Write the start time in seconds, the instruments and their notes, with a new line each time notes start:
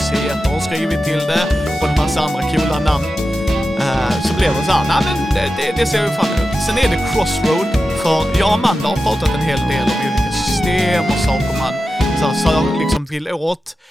Already playing: tine electric piano F#3 A3 D4 A4, soprano saxophone E5
0.00 fretless electric bass D2, clean electric guitar F#4 A4
0.14 fretless electric bass C#2, clean electric guitar F#4 A4 C#5, snare
0.29 muted clean electric guitar stroke, closed hi-hat
0.44 fretless electric bass F#2, soprano saxophone F#5, muted clean electric guitar stroke, kick, closed hi-hat
0.60 clean electric guitar F#4 A4 C#5, closed hi-hat
0.75 soprano saxophone D5, muted clean electric guitar stroke, closed hi-hat
0.90 fretless electric bass D2, muted clean electric guitar stroke, closed hi-hat
1.05 fretless electric bass D3, closed hi-hat
1.20 muted clean electric guitar stroke, closed hi-hat
1.35 clean electric guitar F#4 A4 C#5, snare
1.50 fretless electric bass D2, muted clean electric guitar stroke, kick, closed hi-hat
1.66 fretless electric bass D#2, soprano saxophone F#5, muted clean electric guitar stroke, open hi-hat
1.81 fretless electric bass D2, clean electric guitar F#4 A4 D5, snare, closed hi-hat
1.96 fretless electric bass C#2, tine electric piano G3 B3 C#4 E4 B4, clean electric guitar E4 B4 C#5, soprano saxophone G5, kick, closed hi-hat
2.11 soprano saxophone F#5, muted clean electric guitar stroke, closed hi-hat
2.27 muted clean electric guitar stroke, closed hi-hat
2.41 fretless electric bass C#2, clean electric guitar E4 B4 C#5, closed hi-hat
2.57 fretless electric bass B1, clean electric guitar E4 B4 E5, soprano saxophone E5, snare
2.72 soprano saxophone D5, muted clean electric guitar stroke, closed hi-hat
2.87 fretless electric bass E2, soprano saxophone C#5, muted clean electric guitar stroke, kick, open hi-hat
3.02 clean electric guitar E4 B4 E5, closed hi-hat
3.16 fretless electric bass A1, tine electric piano G3 A3 B3 E4 A4, muted clean electric guitar stroke, closed hi-hat
3.24 tine electric piano C#4
3.32 muted clean electric guitar stroke, closed hi-hat
3.47 fretless electric bass E1, clean electric guitar E4 G4 C#5, kick, snare, closed hi-hat
3.63 closed hi-hat
3.79 muted clean electric guitar stroke, snare
3.94 fretless electric bass G1, clean electric guitar E4 G4 C#5
4.09 fretless electric bass E2, soprano saxophone G#5, snare
4.24 fretless electric bass D#2, muted clean electric guitar stroke, snare
4.38 fretless electric bass D2, string section E3 E4 F#4 C#5, tine electric piano F#3 C#4 D4 E4 G#4, clean electric guitar E4 F#4 C#5, kick, crash
4.47 tine electric piano A4
4.55 muted clean electric guitar stroke, closed hi-hat
4.69 fretless electric bass D2, muted clean electric guitar stroke, closed hi-hat, high conga
4.84 clean electric guitar E4 F#4 C#5, closed hi-hat, high conga
5.00 fretless electric bass C#2, clean electric guitar E4 F#4 C#5, snare, muted conga
5.16 closed hi-hat
5.31 fretless electric bass F#2, muted clean electric guitar stroke, kick, closed hi-hat, low conga
5.46 clean electric guitar E4 F#4 C#5, closed hi-hat
5.61 soprano saxophone F#5, muted clean electric guitar stroke, closed hi-hat
5.76 fretless electric bass D2, muted clean electric guitar stroke, snare, closed hi-hat
5.91 fretless electric bass D3, soprano saxophone E5, closed hi-hat
6.07 muted clean electric guitar stroke, closed hi-hat, high conga
6.22 clean electric guitar E4 F#4 C#5, snare, muted conga, high conga
6.37 muted clean electric guitar stroke, kick, closed hi-hat, high conga
6.52 fretless electric bass G1, soprano saxophone G#5, muted clean electric guitar stroke, open hi-hat, muted conga, low conga
6.67 clean electric guitar E4 F#4 D5, snare, closed hi-hat
6.82 fretless electric bass F#1, tine electric piano F#3 A#3 C#4 E4 A#4, string section F#3 A#4, clean electric guitar E4 A#4 C#5, soprano saxophone F#5, kick, closed hi-hat, muted conga
6.97 muted clean electric guitar stroke, closed hi-hat
7.13 fretless electric bass F#1, muted clean electric guitar stroke, closed hi-hat, muted conga, high conga
7.28 clean electric guitar E4 A#4 C#5, closed hi-hat, high conga
7.43 clean electric guitar E4 A#4 E5, soprano saxophone E5, snare, muted conga
7.58 muted clean electric guitar stroke, closed hi-hat
7.74 fretless electric bass E1, soprano saxophone C#5, muted clean electric guitar stroke, kick, closed hi-hat, muted conga, low conga
7.89 clean electric guitar E4 A#4 E5, closed hi-hat
8.04 muted clean electric guitar stroke, closed hi-hat
8.19 fretless electric bass F#1, muted clean electric guitar stroke, snare, closed hi-hat
8.34 fretless electric bass F#2, clean electric guitar E4 A#4 C#5, kick, snare, closed hi-hat
8.49 clean electric guitar E4 A#4 C#5, closed hi-hat, high conga
8.65 muted clean electric guitar stroke, snare, muted conga, high conga
8.80 clean electric guitar E4 A#4 C#5, closed hi-hat, high conga
8.95 fretless electric bass C2, soprano saxophone G#5, muted clean electric guitar stroke, open hi-hat, low conga
9.11 muted clean electric guitar stroke, snare, closed hi-hat
9.25 fretless electric bass B1, tine electric piano F#3 A3 B3 D4 A4, string section A3 B3 D4, clean electric guitar D4 A4 B4, kick, closed hi-hat, muted conga
9.41 muted clean electric guitar stroke, closed hi-hat
9.56 fretless electric bass B1, muted clean electric guitar stroke, closed hi-hat, muted conga, high conga
9.71 clean electric guitar D4 A4 B4, closed hi-hat, high conga
9.87 clean electric guitar D4 A4 B4, snare
10.02 muted clean electric guitar stroke, closed hi-hat
10.17 fretless electric bass A1, muted clean electric guitar stroke, kick, closed hi-hat, muted conga, low conga
10.32 clean electric guitar D4 A4 B4, closed hi-hat
10.47 fretless electric bass G#1, tine electric piano D#3 F#3 G#3 C4 G#4, string section G#3 C4 F#4, soprano saxophone F#5, muted clean electric guitar stroke, closed hi-hat
10.63 fretless electric bass G#1, muted clean electric guitar stroke, closed hi-hat
10.78 fretless electric bass G#2, soprano saxophone F5, snare, closed hi-hat
10.93 muted clean electric guitar stroke, closed hi-hat, high conga
11.08 fretless electric bass G#1, clean electric guitar D#4 F#4 C5, snare, muted conga, high conga
11.23 muted clean electric guitar stroke, kick, closed hi-hat, high conga
11.39 fretless electric bass C2, soprano saxophone E5, muted clean electric guitar stroke, open hi-hat, muted conga, low conga
11.54 clean electric guitar D#4 F#4 D#5, snare, closed hi-hat
11.71 string section C#3 B3 E4
11.87 soprano saxophone F#5
11.99 fretless electric bass C#2, tine electric piano E3 G#3 B3 C#4 G#4, clean electric guitar E4 G#4 B4, soprano saxophone G#5, kick, snare, crash
12.45 fretless electric bass C#2, tine electric piano E3 G#3 B3 C#4 G#4, clean electric guitar E4 G#4 C#5, kick, snare
12.62 soprano saxophone A#5
12.77 soprano saxophone B5
12.91 fretless electric bass G1, tine electric piano F3 G#3 B3 G4, string section G3 F4 G#4 B4, clean electric guitar F4 G#4 B4, kick, snare